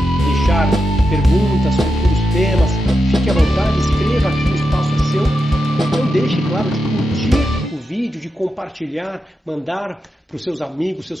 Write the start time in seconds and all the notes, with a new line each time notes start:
Already playing: F1 F2 C3 F3 B4
0.19 C#2 C#3 G#3 C#4, open hi-hat
0.45 G1 G2 D3 G3, kick
0.55 A4
0.71 snare, open hi-hat
0.99 G1 G2 D3, kick
1.13 snare
1.24 C2 C3 G3 C4, kick, open hi-hat
1.78 D1 D2 A2 D3, snare, open hi-hat
2.05 A1 A2 E3 A3, kick
2.31 open hi-hat
2.58 kick
2.86 C2 C3 G3 C4, snare
3.14 snare
3.27 snare
3.36 D1 D2 A2 D5, kick, crash
3.42 D3
3.66 kick, crash
3.80 crash
3.92 kick, crash
4.07 crash
4.19 kick, crash
4.32 crash
4.46 kick, crash
4.59 crash
4.72 kick, crash
4.86 crash
4.99 kick, crash
5.12 crash
5.25 kick, crash
5.39 crash
5.52 kick, crash
5.65 crash
5.79 snare
5.92 snare
6.05 high tom
6.18 high tom
6.32 high tom
6.45 mid tom
6.59 mid tom
6.71 mid tom
6.85 mid tom
6.99 mid tom
7.11 floor tom
7.24 floor tom
7.31 D1 D2 A2 D5, kick, snare, crash
7.36 D3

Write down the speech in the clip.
deixar perguntas, futuros temas, fique à vontade, escreva aqui, o espaço é seu. Não deixe, claro, de curtir o vídeo, de compartilhar, mandar para os seus amigos, seus